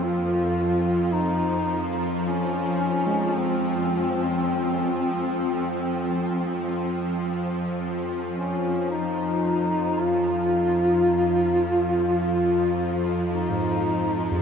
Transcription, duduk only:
0.03 1.15 F4 loud
1.14 1.97 D#4 loud
2.25 3.40 C#4 loud
3.38 7.25 C4 medium
8.35 8.87 C#4 medium
8.91 10.02 D#4 loud
10.01 12.20 F4 loud
12.21 13.01 F4 loud
13.33 14.41 D#4 medium

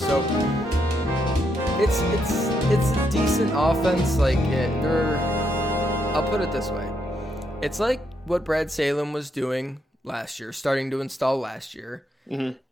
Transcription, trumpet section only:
0.00 0.29 G#3 medium
0.00 0.29 C4 medium
0.00 0.28 G4 medium
0.32 0.60 B3 medium
0.32 0.60 D#4 medium
0.32 0.60 G#4 medium
0.63 1.05 G#3 medium
0.63 1.05 D#4 medium
0.63 1.05 F4 loud
0.63 1.05 A#4 medium
1.05 1.34 A#3 medium
1.05 1.34 E4 loud
1.05 1.33 G4 loud
1.05 1.34 C5 loud
1.56 1.85 A#3 medium
1.56 1.85 F4 medium
1.56 1.85 G4 medium
1.56 1.85 C5 loud
1.87 2.18 G3 medium
1.87 2.18 C#4 medium
1.87 2.18 F4 loud
1.87 2.18 A#4 loud
2.19 2.30 A#3 medium
2.19 2.30 C#4 medium
2.19 2.30 G#4 medium
2.30 2.61 G#3 medium
2.30 2.61 D#4 medium
2.30 2.61 G4 loud
2.30 2.62 A#4 loud
2.62 2.94 G#3 medium
2.62 2.94 D#4 medium
2.62 2.95 G4 medium
2.62 2.95 C5 loud
2.95 3.04 B3 loud
2.95 3.04 F4 loud
2.95 3.05 G#4 loud
2.95 3.05 C#5 loud
3.15 3.47 B3 medium
3.15 3.46 F4 loud
3.15 3.47 G#4 medium
3.15 3.47 D#5 loud
3.49 4.20 C4 medium
3.49 4.19 G4 medium
3.49 4.20 A#4 medium
3.49 4.20 E5 medium
4.34 8.06 D#4 medium
4.34 8.05 G#4 loud
4.34 8.05 C5 loud
4.34 8.06 F5 loud

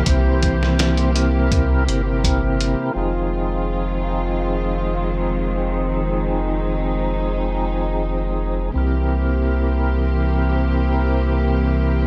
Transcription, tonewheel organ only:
0.04 1.10 C3 medium
0.04 1.11 C4 medium
0.04 1.12 E4 medium
0.10 1.13 C5 loud
1.13 1.83 C3 medium
1.13 1.84 C4 medium
1.13 1.84 E4 medium
1.13 1.84 A#4 medium
1.86 2.01 C3 medium
1.86 2.01 C4 medium
1.86 2.02 E4 medium
1.86 2.02 A#4 medium
2.04 2.91 C3 medium
2.04 2.91 C4 medium
2.04 2.92 E4 medium
2.09 2.93 A#4 medium
2.93 8.69 F3 medium
2.93 8.70 C4 medium
2.93 8.71 D#4 medium
2.98 8.71 G#4 medium
8.72 12.06 C3 medium
8.72 12.06 C4 medium
8.72 12.06 E4 medium
8.77 12.06 A#4 medium

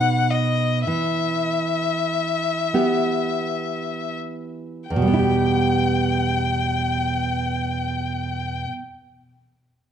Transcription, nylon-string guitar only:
0.00 0.83 B2 soft
0.00 0.83 B3 soft
0.00 0.83 D#4 soft
0.87 4.87 E3 soft
2.74 4.87 B3 soft
2.74 4.88 G4 soft
4.90 8.64 E2 soft
4.96 8.70 B2 soft
5.02 8.76 G3 soft
5.07 8.82 B3 soft
5.14 5.19 E4 soft
5.19 8.93 G4 soft

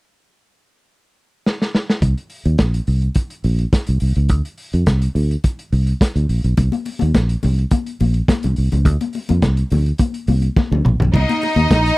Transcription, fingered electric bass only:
2.02 2.13 C2 medium
2.46 2.55 D#2 medium
2.59 2.79 A#1 medium
2.88 3.07 C2 medium
3.44 3.64 A#1 medium
3.89 3.98 C2 medium
4.02 4.12 C2 medium
4.17 4.30 C#2 medium
4.30 4.40 D2 medium
4.74 4.83 F2 medium
4.87 5.07 C2 medium
5.15 5.35 D2 medium
5.73 5.92 C2 medium
6.16 6.25 D2 medium
6.29 6.40 A#1 medium
6.44 6.54 B1 medium
6.58 6.68 C2 medium
7.02 7.11 D#2 medium
7.15 7.34 A#1 medium
7.44 7.63 C2 medium
8.01 8.20 A#1 medium
8.44 8.53 C2 medium
8.58 8.68 C2 medium
8.73 8.85 C#2 medium
8.85 8.96 D2 loud
9.30 9.39 F2 medium
9.43 9.62 C2 medium
9.72 9.91 D2 medium
10.28 10.48 C2 medium
10.71 10.81 D2 medium
10.85 10.95 A#1 medium
11.00 11.09 B1 medium
11.14 11.24 C2 loud
11.56 11.65 D#2 medium
11.71 11.90 A#1 medium

